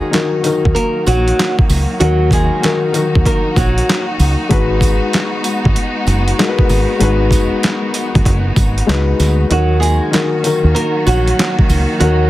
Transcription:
Already playing: D#3 F#3 G#3 A#3 D#4 F#4 G#4 A#4
0.11 D#3 D#4 F#4 A#4, snare, closed hi-hat
0.15 clap
0.43 D#3 D#4 F#4 A#4, closed hi-hat, tambourine
0.65 D#2, kick
0.75 A#3 A#4, closed hi-hat
1.06 A#1 F#3 F#4, closed hi-hat, tambourine
1.28 closed hi-hat
1.39 snare, clap, closed hi-hat
1.59 kick
1.69 C#2, open hi-hat, tambourine
2.00 D#2 D#3 F#3 D#4 F#4 A#4, closed hi-hat
2.31 G#3 G#4, kick, closed hi-hat, tambourine
2.62 D#3 D#4 F#4 A#4, snare, clap, closed hi-hat
2.92 D#3 D#4 F#4 A#4, closed hi-hat, tambourine
3.15 D#2, kick
3.26 A#3 A#4, kick, closed hi-hat
3.56 A#1 F#3 F#4, kick, closed hi-hat, tambourine
3.78 closed hi-hat
3.89 snare, clap, closed hi-hat
4.19 C#2, open hi-hat, tambourine
4.49 G#1 G#3 B3 D#4 F#4 B4, kick, closed hi-hat
4.81 kick, closed hi-hat, tambourine
5.13 snare, clap, closed hi-hat
5.44 closed hi-hat, tambourine
5.65 G#1, kick
5.76 closed hi-hat
6.07 F#1, closed hi-hat, tambourine
6.28 closed hi-hat
6.39 G#3 D#4 F#4 A#4, snare, clap, closed hi-hat
6.48 B4
6.59 kick
6.69 G#1, open hi-hat, tambourine
6.99 G#1 G#3 D#4 F#4 B4, closed hi-hat
7.31 kick, closed hi-hat, tambourine
7.63 snare, clap, closed hi-hat
7.94 closed hi-hat, tambourine
8.15 G#1, kick, closed hi-hat
8.25 F#1, kick, closed hi-hat
8.56 G#1, kick, closed hi-hat, tambourine
8.78 closed hi-hat
8.87 C#2 G#3 D#4 F#4 B4, snare, clap, closed hi-hat
9.19 D2, snare, closed hi-hat, tambourine
9.50 D#2 D#3 F#3 A#3 D#4 F#4 A#4, closed hi-hat
9.80 G#3 G#4, closed hi-hat, tambourine
10.11 D#3 D#4 F#4 A#4, snare, closed hi-hat
10.15 clap
10.43 D#3 D#4 F#4 A#4, closed hi-hat, tambourine
10.64 D#2
10.75 A#3 A#4, closed hi-hat
11.06 A#1 F#3 F#4, closed hi-hat, tambourine
11.27 closed hi-hat
11.39 snare, clap, closed hi-hat
11.59 kick
11.69 C#2, open hi-hat, tambourine
12.00 D#2 D#3 F#3 D#4 F#4 A#4, closed hi-hat

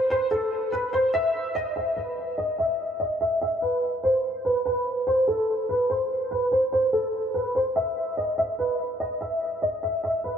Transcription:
0.10 C5
0.31 A4
0.72 B4
0.93 C5
1.14 E5
1.55 D#5
1.76 E5
1.97 B4
2.38 D#5
2.58 E5
3.00 D#5
3.21 E5
3.41 E5
3.62 B4
4.03 C5
4.45 B4
4.65 B4
5.07 C5
5.28 A4
5.69 B4
5.90 C5
6.31 B4
6.52 C5
6.72 C5
6.93 A4
7.34 B4
7.55 C5
7.76 E5
8.17 D#5
8.38 E5
8.59 B4
9.00 D#5
9.21 E5
9.62 D#5
9.83 E5
10.04 E5
10.24 B4

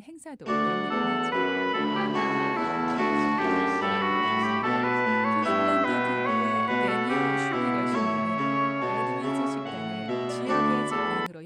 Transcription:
0.46 D2 A3 F#4 D5 F#5
0.90 E2 A4
1.32 F#2 B4 B5
1.74 D2 A4
1.96 G4
2.14 C#2 A3 E4 F#4 A5
2.57 E2 E4
2.96 D2 A3 D4 F#4 A5
3.39 F#2 G4
3.81 G2 A4 B5
4.02 F#4
4.22 A2
4.44 G4
4.63 B2 A4 A5
4.84 B4
5.05 A2
5.25 C#5
5.43 B3 E4 E5 G5
5.47 G2
5.85 B2 B4
6.26 A2 C#5 F#5
6.68 B2 B4
6.88 A4
7.09 C#3 G4
7.53 B2 E4
7.92 A3 E4 A4 C#5 E5
7.96 A2
8.39 C#3
8.81 B2 A5
9.23 C#3 E5
9.66 A2 F#5
10.08 B2 E5
10.29 D5
10.47 D2 A3 F#4 A4 D5 B5
10.51 D2
10.91 E2 A4

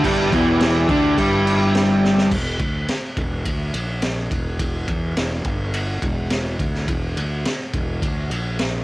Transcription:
Already playing: E4 G4 D5
0.04 G1 G2 G3, kick, crash
0.32 E1 E2 E3, kick, crash
0.60 snare, crash
0.89 D2 D3 D4, kick, crash
1.17 G1 G2 G3, kick, crash
1.47 crash
1.75 snare, crash
2.04 snare
2.18 snare
2.31 E1, kick, crash
2.59 D2, kick, ride
2.88 muted fingered electric bass stroke, snare, ride
3.17 E1, kick, ride
3.45 D2, kick, ride
3.74 A#1, ride
4.02 snare, ride
4.31 E1, kick, ride
4.59 kick, ride
4.88 E2, kick, ride
5.17 E1, snare, ride
5.45 G1, kick, ride
5.74 ride
6.02 E1, kick, ride
6.30 snare, ride
6.59 D2, kick, ride
6.75 snare
6.88 E1, kick, ride
7.17 D2, ride
7.45 muted fingered electric bass stroke, snare, ride
7.74 E1, kick, ride
8.02 D2, kick, ride
8.30 A#1, ride
8.59 snare, ride

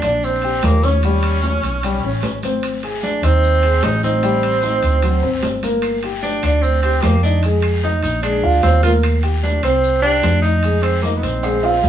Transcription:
Already playing: D4
0.02 A#1 D4 D5, high conga, high timbale, short guiro, maracas
0.23 C4, high conga, long guiro, maracas
0.42 G4 G5, high conga, high timbale, maracas
0.63 D#2 A#3, high conga, high timbale, low timbale, short guiro, maracas
0.83 C#4 C#5, high conga, short guiro, maracas
1.03 G3 G4, high conga, high timbale, long guiro, maracas
1.23 high conga, high timbale, maracas
1.43 C#4 C#5, high conga, low timbale, short guiro, maracas
1.63 B1, high conga, high timbale, short guiro, maracas
1.83 G3 G4, high conga, high timbale, long guiro, maracas
2.03 A1 C#4 C#5, high conga, maracas
2.23 G#1, high timbale, low timbale, short guiro, maracas
2.43 C4 C5, high conga, high timbale, short guiro, maracas
2.63 high timbale, long guiro, maracas
2.83 G#4 G#5, high timbale, maracas
3.03 D4, high conga, low timbale, short guiro, maracas
3.22 D#2 C4 D#4 D#5, high timbale, short guiro, maracas
3.43 high conga, long guiro, maracas
3.63 G#4 G#5, high conga, high timbale, maracas
3.83 A1 D#4, high conga, high timbale, low timbale, short guiro, maracas
4.03 C4 D#4 D#5, high conga, short guiro, maracas
4.23 G3 G4, high conga, high timbale, long guiro, maracas
4.43 high conga, high timbale, maracas
4.63 D#4 D#5, high conga, low timbale, short guiro, maracas
4.83 D2, high conga, high timbale, short guiro, maracas
5.02 F#3 F#4, high timbale, long guiro, maracas
5.23 C4 C5, high conga, maracas
5.43 G1, high timbale, low timbale, short guiro, maracas
5.63 A#3 A#4, high conga, high timbale, short guiro, maracas
5.82 high conga, high timbale, long guiro, claves, maracas
6.03 G4 G5, high conga, high timbale, maracas
6.23 D4, high conga, low timbale, short guiro, maracas
6.43 D2 D4 D5, high conga, high timbale, short guiro, claves, maracas
6.62 C4, high conga, long guiro, maracas
6.82 C4 G4 G5, high conga, high timbale, maracas
7.02 F2 A#3, high conga, high timbale, low timbale, short guiro, claves, maracas
7.23 D4 D#4 D#5, short guiro, maracas
7.43 G#3 G#4, high conga, high timbale, long guiro, maracas
7.62 high conga, high timbale, claves, maracas
7.83 D#4 D#5, high conga, low timbale, short guiro, maracas
8.03 A#1 D#4, high conga, high timbale, short guiro, maracas
8.23 G#3 D4 G#4, high timbale, long guiro, claves, maracas
8.43 D2 F4 F5, maracas
8.63 D#2 C4, high timbale, low timbale, short guiro, maracas
8.83 A#3 F4 A#4, high conga, high timbale, short guiro, maracas
9.03 high timbale, long guiro, claves, maracas
9.23 G4 G5, high conga, high timbale, maracas
9.43 D4, high conga, low timbale, short guiro, maracas
9.63 C2 C4 C5, high conga, high timbale, short guiro, claves, maracas
9.83 high conga, long guiro, maracas
10.02 D4 G4 G5, high conga, high timbale, maracas
10.23 F2, high conga, high timbale, low timbale, short guiro, claves, maracas
10.42 D#4 D#5, short guiro, maracas
10.63 G#3 G#4, high conga, high timbale, long guiro, maracas
10.82 C4, high conga, high timbale, claves, maracas
11.02 A#3 D#4 D#5, high conga, low timbale, short guiro, maracas
11.16 B3
11.23 A#1 C4, high conga, high timbale, short guiro, maracas
11.43 G#3 G#4, high timbale, long guiro, claves, maracas
11.63 F4 F5, high timbale, maracas
11.83 D#2, high conga, low timbale, short guiro, maracas

